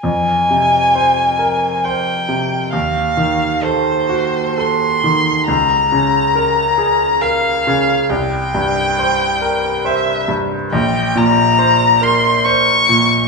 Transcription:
X:1
M:3/4
L:1/8
Q:1/4=68
K:Fm
V:1 name="Violin"
a4 g2 | f2 c2 c'2 | b4 f2 | g4 =e z |
g b2 c' d'2 |]
V:2 name="Grand piano"
F,, C, c B c C, | E,, E, =A _G A E, | D,, D, B A B D, | C,, G,, c B c G,, |
B,,, B,, c B c B,, |]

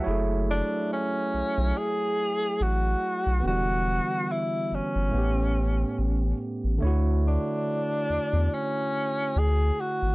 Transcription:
X:1
M:4/4
L:1/16
Q:"Swing 16ths" 1/4=71
K:F#m
V:1 name="Tenor saxophone"
z2 D2 C4 G4 F4 | F4 E2 C8 z2 | z2 D6 C4 G2 F2 |]
V:2 name="Tine electric piano"
e z12 z3 | z16 | z16 |]
V:3 name="Tine electric piano"
[F,A,EGc]16 | [D,E,=G,B,F]8 [A,,A,B,C=G]8 | [D,A,EFc]16 |]
V:4 name="Analog synth bass" clef=bass
F,,,3 z3 B,,, B,,, z4 A,,,2 z B,,, | E,,,3 z3 =G,,, G,,, A,,,4 A,,,2 z A,,, | D,,3 z3 E,, E,, z4 D,,2 z G,,, |]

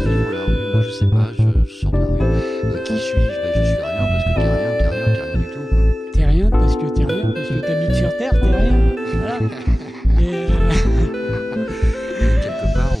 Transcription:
X:1
M:4/4
L:1/16
Q:"Swing 16ths" 1/4=111
K:Am
V:1 name="Alto saxophone"
A2 B6 z8 | A4 c4 d4 e4 | d4 c3 A6- A z2 | z4 B2 c2 d2 d2- (3d2 B2 c2 |
G2 A6 z4 G A A2 | G A B3 c A2 c3 d e2 c2 |]
V:2 name="Tine electric piano"
[DEGB]12- [DEGB]2 [DEGd]2 | [CEGc]16 | [CE^FA]16 | [B,DFA]12- [B,DFA]2 [B,CEG]2- |
[B,CEG]12- [B,CEG]2 z2 | [A,CEG]16 |]
V:3 name="Analog synth bass" clef=bass
A,,,2 z A,,, A,, A,, z G,, A,, z A,, A,,, z G,,, F,,, E,,, | A,,,2 z A,,, A,, A,, z A,,, z2 A,,,2 z G,,, F,,, E,,, | A,,,2 z A,,, A,, A,, z A,,, z2 A,,,2 z ^F,,, F,,, E,,, | A,,,2 z A,,, A,, A,, z B,,, z2 B,,,2 z A,,, A,,, E,,, |
A,,,2 z A,,, A,, A,, z A,,, z2 A,,,2 z G,,, F,,, E,,, | A,,,2 z A,,, A,, A,, z A,,, z2 A,,,2 z G,,, F,,, E,,, |]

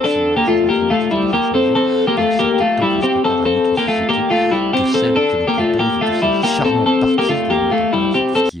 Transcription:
X:1
M:4/4
L:1/16
Q:1/4=141
K:F
V:1 name="Clean electric guitar"
[DA]3 [B,G] [A,F]2 [B,G]2 [A,F]2 [G,E]2 [B,G]2 [CA]2 | [CA]3 [B,G] [A,F]2 [B,G]2 [A,F]2 [G,E]2 [CG]2 [CA]2 | [CA]3 [B,G] [A,F]2 [B,G]2 [A,F]2 [G,E]2 [CG]2 [CA]2 | [DA]3 [B,G] [A,F]2 [B,G]2 [A,F]2 [G,E]2 [B,G]2 [CA]2 |
[CA]3 [B,G] [A,F]2 [B,G]2 [A,F]2 [G,E]2 [CG]2 [CA]2 |]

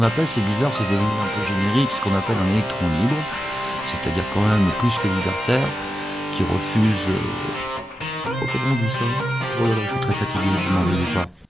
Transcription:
X:1
M:4/4
L:1/8
Q:1/4=128
K:Gdor
V:1 name="Lead electric guitar"
z3 _e c B c2- | c2 z6 | z3 _e c B B2 | z8 |
z3 c4 B | G G2 z [B_e] [Be] [Be] [eg] |]
V:2 name="Distorted electric guitar" clef=bass
[C,G,C]4- [C,G,C] [C,G,C] [C,G,C]2 | [C,G,C]4- [C,G,C] [C,G,C] [C,G,C]2 | [C,G,C]4- [C,G,C] [C,G,C] [C,G,C]2 | [G,,D,G,]4- [G,,D,G,] [G,,D,G,] [G,,D,G,]2 |
C, z _E, C, C, C, G, C, | F, G, C, _E,2 C, C, B, |]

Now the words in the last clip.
appelle, c'est bizarre, c'est devenu un peu générique, ce qu'on appelle un électron libre, c'est-à-dire quand même plus que libertaire, qui refuse. euh, oh, comment on dit ça? Oh là là, je suis très fatigué, vous m'en veuillez pas.